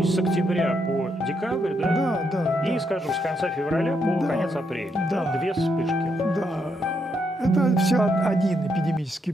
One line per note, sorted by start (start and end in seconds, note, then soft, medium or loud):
0.00 1.80 E3 medium
0.00 0.58 F#3 medium
0.27 1.19 G5 medium
0.58 1.21 E5 medium
1.21 1.83 G5 medium
1.51 2.45 G4 medium
1.83 3.67 E3 medium
1.83 2.46 F#5 medium
2.15 3.08 G5 medium
2.46 3.08 E5 medium
3.09 3.39 G5 medium
3.40 4.00 G5 medium
3.71 5.54 E3 medium
3.71 4.33 E4 medium
4.01 4.94 G5 medium
4.32 4.95 C#5 medium
4.95 5.58 G5 medium
5.26 6.20 F#5 medium
5.57 7.41 E3 medium
5.57 6.20 E4 medium
5.89 6.81 G5 medium
6.20 6.82 C#5 medium
6.82 7.45 G5 medium
7.14 7.76 F#5 medium
7.45 8.97 E3 medium
7.45 8.07 F#3 medium
7.77 8.69 G5 medium
8.08 8.70 E5 medium
8.70 8.97 G5 medium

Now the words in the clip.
есть с октября по декабрь, да? Да, да. И, да. скажем, с конца февраля по да, конец апреля. Да. да. Две вспышки. Да. Это все один эпидемический